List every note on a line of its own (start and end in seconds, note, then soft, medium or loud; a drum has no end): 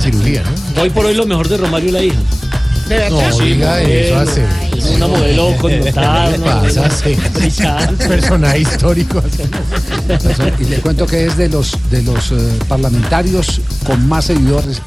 0.02 0.09 G1 medium
0.02 closed hi-hat medium
0.13 0.20 A1 loud
0.13 open hi-hat medium
0.13 tambourine medium
0.24 0.31 G1 loud
0.24 closed hi-hat medium
0.24 tambourine soft
0.35 closed hi-hat loud
0.35 tambourine soft
0.45 clap soft
0.45 closed hi-hat medium
0.45 mid tom medium
0.56 open hi-hat loud
0.56 tambourine medium
0.67 closed hi-hat medium
0.67 mid tom medium
0.67 tambourine soft
0.78 clap loud
0.78 closed hi-hat loud
0.78 tambourine soft
0.89 closed hi-hat medium
0.89 mid tom medium
1.00 open hi-hat medium
1.00 tambourine medium
1.11 closed hi-hat medium
1.11 tambourine soft
1.22 closed hi-hat loud
1.22 tambourine soft
1.33 closed hi-hat medium
1.44 open hi-hat loud
1.44 mid tom medium
1.44 tambourine medium
1.55 closed hi-hat medium
1.55 tambourine soft
1.66 snare medium
1.66 clap loud
1.66 closed hi-hat loud
1.66 tambourine soft
1.77 snare medium
1.77 closed hi-hat medium
1.88 open hi-hat medium
1.88 tambourine medium
1.99 snare medium
1.99 tambourine soft
2.10 kick loud
2.10 closed hi-hat loud
2.10 ride medium
2.10 tambourine soft
2.21 2.28 D2 medium
2.21 closed hi-hat medium
2.32 2.39 D2 loud
2.32 open hi-hat loud
2.32 tambourine medium
2.42 2.50 D2 loud
2.42 closed hi-hat medium
2.42 mid tom medium
2.42 tambourine soft
2.53 kick loud
2.53 clap loud
2.53 closed hi-hat loud
2.53 ride medium
2.53 tambourine soft
2.64 2.72 D2 medium
2.64 closed hi-hat medium
2.75 2.83 D2 loud
2.75 open hi-hat loud
2.75 tambourine medium
2.86 2.94 D2 medium
2.86 closed hi-hat medium
2.86 tambourine soft
2.97 kick loud
2.97 closed hi-hat medium
2.97 ride medium
2.97 tambourine soft
3.08 3.16 D2 medium
3.08 closed hi-hat medium
3.19 3.27 D2 loud
3.19 open hi-hat loud
3.19 tambourine medium
3.30 3.38 D2 medium
3.30 closed hi-hat medium
3.30 mid tom medium
3.30 tambourine soft
3.41 kick loud
3.41 clap loud
3.41 closed hi-hat loud
3.41 ride medium
3.52 3.60 D2 medium
3.52 closed hi-hat medium
3.63 3.71 E2 loud
3.63 open hi-hat medium
3.63 tambourine medium
3.74 3.82 D2 medium
3.74 closed hi-hat medium
3.74 tambourine soft
3.85 kick loud
3.85 closed hi-hat loud
3.85 ride medium
3.85 tambourine soft
3.96 4.03 D2 medium
3.96 closed hi-hat medium
4.07 4.14 D2 loud
4.07 open hi-hat loud
4.07 tambourine medium
4.18 4.25 D2 medium
4.18 closed hi-hat medium
4.18 mid tom medium
4.18 tambourine soft
4.29 kick loud
4.29 clap loud
4.29 closed hi-hat loud
4.29 ride medium
4.40 4.47 D2 medium
4.40 closed hi-hat medium
4.40 mid tom medium
4.51 4.58 D2 loud
4.51 open hi-hat loud
4.51 tambourine medium
4.62 4.69 D2 medium
4.62 closed hi-hat medium
4.62 tambourine soft
4.72 kick loud
4.72 closed hi-hat loud
4.72 ride medium
4.72 tambourine soft
4.83 4.91 D2 medium
4.83 closed hi-hat medium
4.94 5.02 D2 loud
4.94 open hi-hat loud
4.94 tambourine medium
5.05 5.13 D2 medium
5.05 closed hi-hat medium
5.05 tambourine soft
5.16 kick loud
5.16 clap loud
5.16 closed hi-hat medium
5.16 ride medium
5.16 tambourine soft
5.27 5.35 D2 medium
5.27 closed hi-hat medium
5.38 5.46 E2 loud
5.38 open hi-hat loud
5.38 tambourine medium
5.49 5.57 D2 medium
5.49 closed hi-hat medium
5.49 tambourine soft
5.60 kick loud
5.60 closed hi-hat medium
5.60 ride medium
5.60 tambourine soft
5.71 5.79 D2 medium
5.71 closed hi-hat medium
5.82 5.90 D2 loud
5.82 open hi-hat loud
5.82 tambourine medium
5.93 6.00 D2 medium
5.93 closed hi-hat medium
5.93 mid tom medium
5.93 tambourine soft
6.04 kick loud
6.04 clap loud
6.04 closed hi-hat medium
6.04 ride medium
6.04 tambourine soft
6.15 6.22 D2 medium
6.15 closed hi-hat medium
6.26 6.33 D2 loud
6.26 open hi-hat loud
6.26 tambourine medium
6.37 6.44 D2 medium
6.37 closed hi-hat medium
6.37 tambourine soft
6.48 kick loud
6.48 closed hi-hat medium
6.48 ride medium
6.48 tambourine soft
6.59 6.66 D2 medium
6.59 closed hi-hat medium
6.70 6.77 D2 loud
6.70 open hi-hat loud
6.70 tambourine medium
6.81 6.88 D2 medium
6.81 closed hi-hat medium
6.81 mid tom medium
6.81 tambourine soft
6.91 kick loud
6.91 clap loud
6.91 closed hi-hat medium
6.91 ride medium
6.91 tambourine soft
7.02 7.10 D2 medium
7.02 closed hi-hat medium
7.13 7.21 E2 loud
7.13 open hi-hat loud
7.13 tambourine medium
7.24 7.32 D2 medium
7.24 closed hi-hat medium
7.24 tambourine soft
7.35 kick loud
7.35 closed hi-hat medium
7.35 ride medium
7.35 tambourine soft
7.46 7.54 D2 medium
7.46 closed hi-hat medium
7.57 7.65 D2 loud
7.57 open hi-hat loud
7.57 tambourine medium
7.68 7.76 D2 loud
7.68 closed hi-hat medium
7.68 mid tom medium
7.68 tambourine soft
7.79 kick loud
7.79 clap loud
7.79 closed hi-hat medium
7.79 ride medium
7.79 tambourine soft
7.90 7.98 D2 medium
7.90 closed hi-hat medium
7.90 mid tom medium
8.01 8.09 D2 loud
8.01 open hi-hat loud
8.01 tambourine medium
8.12 8.20 D2 medium
8.12 closed hi-hat medium
8.12 tambourine soft
8.23 kick loud
8.23 closed hi-hat medium
8.23 ride medium
8.23 tambourine soft
8.34 8.41 D2 medium
8.34 closed hi-hat medium
8.45 8.52 D2 loud
8.45 open hi-hat loud
8.45 tambourine medium
8.56 8.63 D2 medium
8.56 closed hi-hat medium
8.56 tambourine soft
8.67 kick loud
8.67 clap loud
8.67 closed hi-hat medium
8.67 ride medium
8.67 tambourine soft
8.78 8.85 D2 medium
8.78 closed hi-hat medium
8.88 8.96 D2 loud
8.88 open hi-hat loud
8.88 tambourine medium
8.99 9.07 D2 medium
8.99 closed hi-hat medium
8.99 tambourine soft
9.10 kick loud
9.10 closed hi-hat medium
9.10 ride medium
9.10 tambourine soft
9.21 9.29 A#1 medium
9.21 closed hi-hat soft
9.32 9.40 A#1 loud
9.32 open hi-hat loud
9.32 tambourine medium
9.43 9.51 A#1 medium
9.43 closed hi-hat medium
9.43 mid tom medium
9.43 tambourine soft
9.54 kick loud
9.54 clap loud
9.54 closed hi-hat medium
9.54 ride medium
9.54 tambourine soft
9.65 9.73 A#1 medium
9.65 closed hi-hat medium
9.76 9.84 A#1 loud
9.76 open hi-hat medium
9.76 tambourine medium
9.87 9.95 A#1 medium
9.87 closed hi-hat medium
9.87 tambourine soft
9.98 kick loud
9.98 closed hi-hat medium
9.98 ride medium
9.98 tambourine soft
10.09 10.17 A#1 medium
10.09 closed hi-hat medium
10.20 10.28 A#1 loud
10.20 open hi-hat loud
10.20 tambourine medium
10.31 10.38 A#1 medium
10.31 closed hi-hat medium
10.31 mid tom medium
10.31 tambourine soft
10.42 kick loud
10.42 clap loud
10.42 closed hi-hat medium
10.42 ride medium
10.42 tambourine soft
10.53 10.60 A#1 medium
10.53 closed hi-hat medium
10.64 10.71 A#1 loud
10.64 open hi-hat medium
10.64 tambourine medium
10.75 10.82 A#1 loud
10.75 closed hi-hat medium
10.75 tambourine soft
10.86 kick loud
10.86 closed hi-hat loud
10.86 ride medium
10.86 tambourine soft
10.97 11.04 A#1 medium
10.97 closed hi-hat medium
11.07 11.15 A#1 loud
11.07 open hi-hat loud
11.07 tambourine medium
11.18 11.26 A#1 medium
11.18 closed hi-hat medium
11.18 mid tom medium
11.18 tambourine soft
11.29 kick loud
11.29 clap loud
11.29 closed hi-hat medium
11.29 ride medium
11.29 tambourine soft
11.40 11.48 A#1 medium
11.40 closed hi-hat medium
11.40 mid tom medium
11.51 11.59 A#1 loud
11.51 open hi-hat medium
11.51 tambourine medium
11.62 11.70 A#1 medium
11.62 closed hi-hat medium
11.62 tambourine soft
11.73 kick loud
11.73 closed hi-hat medium
11.73 ride medium
11.73 tambourine soft
11.84 11.92 A#1 medium
11.84 closed hi-hat medium
11.95 12.03 A#1 loud
11.95 open hi-hat loud
11.95 tambourine medium
12.06 12.14 A#1 medium
12.06 closed hi-hat medium
12.06 tambourine soft
12.17 kick loud
12.17 clap loud
12.17 closed hi-hat medium
12.17 ride medium
12.17 tambourine soft
12.28 12.36 A#1 medium
12.28 closed hi-hat medium
12.39 12.47 A#1 loud
12.39 open hi-hat medium
12.39 tambourine medium
12.50 12.57 A#1 medium
12.50 closed hi-hat medium
12.50 tambourine soft
12.61 kick loud
12.61 closed hi-hat loud
12.61 ride medium
12.61 tambourine soft
12.72 12.79 G1 medium
12.72 closed hi-hat medium
12.83 12.90 G1 loud
12.83 open hi-hat loud
12.83 tambourine medium
12.94 13.01 G1 medium
12.94 closed hi-hat medium
12.94 mid tom medium
12.94 tambourine soft
13.05 kick loud
13.05 clap loud
13.05 closed hi-hat loud
13.05 ride medium
13.15 13.23 G1 medium
13.15 closed hi-hat medium
13.26 13.34 G1 loud
13.26 open hi-hat medium
13.26 tambourine medium
13.37 13.45 G1 medium
13.37 closed hi-hat medium
13.37 tambourine soft
13.48 kick loud
13.48 closed hi-hat loud
13.48 ride medium
13.48 tambourine soft
13.59 13.67 G1 medium
13.59 closed hi-hat medium
13.70 13.78 G1 loud
13.70 open hi-hat loud
13.70 tambourine medium
13.81 13.89 G1 medium
13.81 closed hi-hat medium
13.81 mid tom medium
13.81 tambourine soft
13.92 kick loud
13.92 clap loud
13.92 closed hi-hat medium
13.92 ride medium
13.92 tambourine soft
14.03 14.11 G1 medium
14.03 closed hi-hat medium
14.14 14.22 A1 loud
14.14 open hi-hat medium
14.14 tambourine medium
14.25 14.33 G1 loud
14.25 closed hi-hat medium
14.25 tambourine soft
14.36 kick loud
14.36 closed hi-hat loud
14.36 ride medium
14.36 tambourine soft
14.47 14.55 G1 medium
14.47 clap soft
14.47 closed hi-hat medium
14.47 mid tom medium
14.58 14.64 G1 loud
14.58 kick medium
14.58 open hi-hat loud
14.58 tambourine medium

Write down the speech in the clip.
cirugía, ¿no? Hoy por hoy lo mejor de Romario es la hija. ¿De verdad? No, diga eso hace. Es una modelo connotada. ¿Qué pasa? Personaje histórico. así. Y le cuento que es de los de los eh, parlamentarios con más seguidores